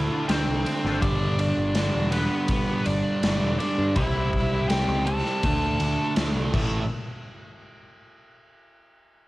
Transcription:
Already playing: distorted electric guitar D3 A3 D4, lead electric guitar E4 E5
0.12 clean electric guitar D3 A3 D4 F4
0.28 picked electric bass D2, distorted electric guitar D3 A3 D4, lead electric guitar C4 C5, snare, ride
0.48 picked electric bass C2, muted clean electric guitar stroke
0.64 distorted electric guitar D3 A3 D4, ride
0.85 picked electric bass G#1, clean electric guitar D3 A3 D4 F4, snare
1.01 picked electric bass G1, distorted electric guitar G2 D3 G3, lead electric guitar D4 D5, kick, ride
1.39 lead electric guitar D4 D5, ride
1.58 picked electric bass G1
1.75 distorted electric guitar G2 D3 G3, snare, ride
1.95 picked electric bass E1
2.11 distorted electric guitar G2 D3 G3, lead electric guitar B3 B4, ride
2.48 distorted electric guitar G2 D3 G3, kick, ride
2.86 picked electric bass G1, lead electric guitar D4 D5, ride
3.23 picked electric bass G1, distorted electric guitar G2 D3 G3, snare, ride
3.42 picked electric bass E1
3.59 distorted electric guitar G2 D3 G3, lead electric guitar D4 D5, ride
3.78 picked electric bass G2
3.95 picked electric bass C2, distorted electric guitar C3 G3 C4, lead electric guitar E4 E5, kick, ride
4.33 kick, ride
4.52 picked electric bass C2
4.68 distorted electric guitar C3 G3 C4, lead electric guitar G4 G5, snare, ride
4.88 picked electric bass C#2
5.05 distorted electric guitar C3 G3 C4, lead electric guitar A4 A5, ride
5.26 snare
5.43 picked electric bass D2, distorted electric guitar D3 A3 D4, kick, ride
5.80 picked electric bass D2, ride
6.17 picked electric bass D2, distorted electric guitar D3 A3 D4, snare, ride
6.36 picked electric bass C2
6.53 picked electric bass A1, distorted electric guitar A2 E3 A3, kick, crash

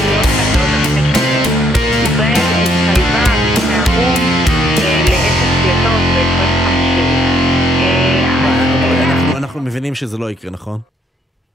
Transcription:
Already playing: picked electric bass G1, distorted electric guitar G2 D3 G3
0.23 picked electric bass G#1, distorted electric guitar G#2 D#3 G#3, kick, crash
0.54 picked electric bass D2, distorted electric guitar D3 A3 D4, kick
0.84 picked electric bass D2, distorted electric guitar D3 A3, ride
1.14 picked electric bass C3, distorted electric guitar C4 G4 C5, snare, ride
1.44 picked electric bass D2, distorted electric guitar D3 A3, ride
1.74 picked electric bass A#2, distorted electric guitar A#3 F4 A#4, kick, ride
1.91 snare
2.05 picked electric bass D2, distorted electric guitar D3 A3, ride
2.35 picked electric bass F2, distorted electric guitar F3 C4 F4, snare, ride
2.66 ride
2.95 picked electric bass D2, distorted electric guitar D3 A3 D4, kick, ride
3.25 picked electric bass G#2, distorted electric guitar G#3 D#4 G#4, kick, ride
3.56 picked electric bass D2, distorted electric guitar D3 A3, snare, ride
3.85 picked electric bass F2, distorted electric guitar F3 C4 F4, kick, ride
4.16 ride
4.46 picked electric bass D#2, distorted electric guitar D#3 A#3 D#4, kick, ride
4.76 snare, ride
5.07 picked electric bass F1, distorted electric guitar F2 C3 F3, kick, crash

